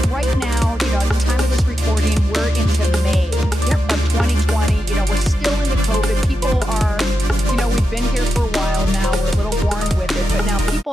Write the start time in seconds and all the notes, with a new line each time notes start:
Already playing: C3 A#3 D#4 D5
0.03 C2 A#3 D#4 G4 C5 D5, kick, closed hi-hat
0.23 C5, closed hi-hat
0.33 kick
0.42 cross-stick, closed hi-hat
0.52 closed hi-hat
0.57 closed hi-hat
0.62 kick, closed hi-hat
0.81 C5, snare, closed hi-hat
0.91 C5
1.00 closed hi-hat
1.10 C2 A#3 D#4 G4 C5 D5, cross-stick
1.20 closed hi-hat
1.30 C5, closed hi-hat
1.39 C5, cross-stick, open hi-hat
1.58 D2 G#3 D4 F4 C5 D5, kick, closed hi-hat
1.78 closed hi-hat
1.97 closed hi-hat
2.07 closed hi-hat
2.12 closed hi-hat
2.16 kick, closed hi-hat
2.36 D5, snare, closed hi-hat
2.55 closed hi-hat
2.65 D2 G#3 D4 F4 C5 D5
2.74 closed hi-hat
2.84 C5, closed hi-hat
2.94 cross-stick, open hi-hat
3.13 D2 G#3 D4 F4 C5 D5, kick, closed hi-hat
3.32 A#4, closed hi-hat
3.43 A#4, kick
3.52 cross-stick, closed hi-hat
3.62 D5, closed hi-hat
3.67 closed hi-hat
3.71 kick, closed hi-hat
3.91 snare, closed hi-hat
4.10 closed hi-hat
4.20 D2 G#3 D4 F4 C5 D5, cross-stick
4.29 closed hi-hat
4.39 closed hi-hat
4.49 cross-stick, open hi-hat
4.68 G1 C3 G3 D4 F4 C5 D5, kick, closed hi-hat
4.87 closed hi-hat
5.07 closed hi-hat
5.17 closed hi-hat
5.21 closed hi-hat
5.26 kick, closed hi-hat
5.46 D5, snare, closed hi-hat
5.65 closed hi-hat
5.75 G1 G3 D4 F4 C5 D5
5.84 closed hi-hat
5.94 C5, closed hi-hat
6.04 cross-stick, open hi-hat
6.23 G1 G3 D4 F4 C5 D5, kick, closed hi-hat
6.42 C5, closed hi-hat
6.52 kick
6.62 cross-stick, closed hi-hat
6.72 closed hi-hat
6.76 closed hi-hat
6.81 kick, closed hi-hat
7.00 C5, snare, closed hi-hat
7.10 C5
7.20 closed hi-hat
7.30 G1 G3 D4 F4 C5 D5, cross-stick
7.39 closed hi-hat
7.49 C5, closed hi-hat
7.58 C5, cross-stick, open hi-hat
7.78 D#3 G3 D#4 F4 A#4 D5, kick, closed hi-hat
7.97 closed hi-hat
8.16 closed hi-hat
8.26 closed hi-hat
8.31 closed hi-hat
8.36 kick, closed hi-hat
8.55 D#5, snare, closed hi-hat
8.74 closed hi-hat
8.84 D#1 G3 D#4 F4 A#4 D5
8.94 closed hi-hat
9.04 C5, closed hi-hat
9.13 cross-stick, open hi-hat
9.33 D#1 G3 D#4 F4 A#4 D5, kick, closed hi-hat
9.52 A#4, closed hi-hat
9.62 A#4, kick
9.71 cross-stick, closed hi-hat
9.81 D#5, closed hi-hat
9.86 closed hi-hat
9.91 D#5, kick, closed hi-hat
10.10 snare, closed hi-hat
10.29 D#1 G3 D#4 F4 A#4 D#5, closed hi-hat
10.39 cross-stick
10.49 closed hi-hat
10.59 D#1 G3 D#4 F4 A#4 D#5, closed hi-hat
10.68 cross-stick, open hi-hat